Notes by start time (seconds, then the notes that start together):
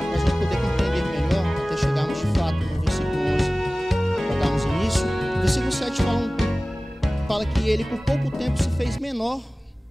Already playing: G#3 E4 G#4 B4 C#5 D#5 G#5 B5
0.00 E3 G#3 B3 E4 G#4 B4 C#5, closed hi-hat, muted conga
0.14 C#2 E4 B4 D#5, closed hi-hat, high conga
0.27 E2, kick, snare, cowbell, muted conga
0.41 muted clean electric guitar stroke, high conga
0.52 B1 E4 A#4 B4 C#5, open hi-hat, low conga
0.66 muted clean electric guitar stroke, closed hi-hat, low conga
0.78 C#2 E3 G#3 B3 D#4 B4, muted clean electric guitar stroke, kick, closed hi-hat, cowbell
0.92 E4 B4 C#5
1.04 E4 B4 D#5, closed hi-hat, high conga
1.19 C#2, muted clean electric guitar stroke, closed hi-hat
1.26 A#4
1.31 E2 G#4, muted clean electric guitar stroke, kick, snare, cowbell, high conga
1.44 E4 B4 C#5, closed hi-hat
1.56 E4 B4 D#5, closed hi-hat, high conga
1.71 muted clean electric guitar stroke, snare, closed hi-hat
1.82 C#3, muted clean electric guitar stroke, kick, closed hi-hat, cowbell
1.96 muted clean electric guitar stroke, closed hi-hat
2.08 E3 G#3 B3 D4 E4 B4 C#5, closed hi-hat
2.16 D#4
2.22 G#2 E4 B4 D#5, closed hi-hat, high conga
2.35 E2, muted clean electric guitar stroke, kick, snare, cowbell, muted conga
2.48 E4 B4 C#5, high conga
2.59 E1 E4 B4 D#5, open hi-hat, low conga
2.74 muted clean electric guitar stroke, closed hi-hat, low conga
2.86 F#1 E3 G#3 A#3 C#4 E4 F#4 A#4 C#5 F#5 A#5 E6, kick, closed hi-hat, cowbell, muted conga
3.13 muted clean electric guitar stroke, closed hi-hat, high conga
3.27 F#1 E4 A#4 D#5, closed hi-hat
3.39 F#1, muted clean electric guitar stroke, kick, snare, cowbell, muted conga, high conga
3.53 muted clean electric guitar stroke
3.65 closed hi-hat, high conga
3.79 muted clean electric guitar stroke, snare, closed hi-hat
3.91 F#2 A#3 F#4 A#4 C#5, muted clean electric guitar stroke, kick, closed hi-hat, cowbell
4.05 muted clean electric guitar stroke, closed hi-hat
4.16 E3 G#3 A#3 C#4 E4 G#4 A#4 C#5, closed hi-hat, muted conga
4.31 F#1 E4 A#4 D#5, closed hi-hat, high conga
4.43 G#1, kick, snare, cowbell
4.57 muted clean electric guitar stroke, high conga
4.68 E1 E4 A#4 C#5, open hi-hat, muted conga, low conga
4.83 muted clean electric guitar stroke, closed hi-hat, low conga
4.94 F#1 E3 G#3 A#3 C#4 F#4 G#5, muted clean electric guitar stroke, kick, closed hi-hat, cowbell, muted conga
5.08 E4 A#4 C#5
5.21 E4 A#4 D#5, closed hi-hat, muted conga, high conga
5.35 F#1, muted clean electric guitar stroke, closed hi-hat, high conga
5.47 A#1, muted clean electric guitar stroke, kick, snare, cowbell, muted conga, high conga
5.61 E4 A#4 C#5
5.73 C#4 E4 A#4 D#5, closed hi-hat, high conga
5.87 muted clean electric guitar stroke, closed hi-hat
5.98 F#1 E3 A#3 C#4 E4 F#4 A#4 C#5 A#5, kick, snare, crash
6.38 F#1 E3 A#3 C#4 E4 F#4 A#4 C#5 A#5, kick, snare, crash
7.02 C#2 E3 G#3 B3 D#4 E4 G#4 C#5 B5 E6, kick, crash, cowbell
7.18 closed hi-hat
7.29 muted clean electric guitar stroke, closed hi-hat, muted conga, high conga
7.43 C#2 B3 E4 A#4, closed hi-hat, high conga
7.55 C#2, kick, snare, cowbell, muted conga, high conga
7.69 muted clean electric guitar stroke, closed hi-hat
7.81 B3 E4 A#4, closed hi-hat, high conga
7.95 muted clean electric guitar stroke, closed hi-hat
8.07 C#3 B3 E4 G#4, kick, closed hi-hat, cowbell, muted conga
8.22 muted clean electric guitar stroke, closed hi-hat
8.32 E3 G#3 B3 D#4, muted clean electric guitar stroke, closed hi-hat
8.47 C#2 B3 E4 G#4, closed hi-hat, high conga
8.59 E2, kick, snare, cowbell, muted conga
8.73 muted clean electric guitar stroke, high conga
8.85 B1 B3 E4 G#4, open hi-hat, muted conga, low conga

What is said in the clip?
Para a gente poder compreender melhor, até chegarmos de fato no versículo 11 para darmos início, o versículo 7 fala, um, fala que ele por pouco tempo se fez menor